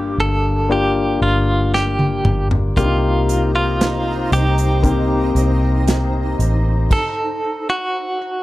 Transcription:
Already playing: G1 G2 A#3 D4 F4 G4, downlifter
0.18 G1 A4
0.69 A#3 D4 F4 G4
1.21 G1 F4
1.74 G4, snare
1.99 high tom
2.25 G1, mid tom
2.51 floor tom
2.77 C2 C3 A#3 C4 D4 D#4 F4 G4 C5 A#5, kick, closed hi-hat
2.84 D#4
3.29 closed hi-hat
3.56 F4
3.81 snare, closed hi-hat
4.32 C2 G4, closed hi-hat
4.58 closed hi-hat
4.83 A#3 C4 D#4 G4, kick, closed hi-hat
5.35 C2, closed hi-hat
5.88 snare, closed hi-hat
6.39 A1, closed hi-hat
6.91 A4, kick, crash
7.70 F#4

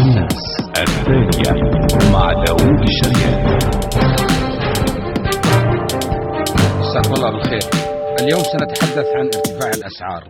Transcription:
0.30 A4, kick, closed hi-hat
0.59 G5, kick
0.75 closed hi-hat
0.81 D5
0.88 snare, closed hi-hat
1.32 closed hi-hat
1.45 closed hi-hat
1.89 closed hi-hat
2.01 snare, closed hi-hat
2.47 closed hi-hat
2.59 kick, closed hi-hat
2.87 kick
3.04 closed hi-hat
3.16 snare
3.61 closed hi-hat
3.73 closed hi-hat
3.82 closed hi-hat
3.92 closed hi-hat
4.01 kick
4.18 closed hi-hat
4.30 snare, closed hi-hat
4.75 closed hi-hat
4.87 kick, closed hi-hat
5.16 kick
5.32 closed hi-hat
5.44 snare
5.53 closed hi-hat
5.89 closed hi-hat
6.01 closed hi-hat
6.47 closed hi-hat
6.59 snare, closed hi-hat
7.04 closed hi-hat
7.16 kick, closed hi-hat
7.45 kick
7.61 closed hi-hat
7.73 snare, closed hi-hat
8.18 closed hi-hat
8.31 closed hi-hat
8.33 closed hi-hat
8.36 closed hi-hat
8.39 closed hi-hat
8.44 closed hi-hat
8.59 kick
8.76 closed hi-hat
8.82 snare, closed hi-hat
9.33 closed hi-hat
9.45 kick, closed hi-hat, cabasa
9.61 cabasa
9.73 kick, cabasa

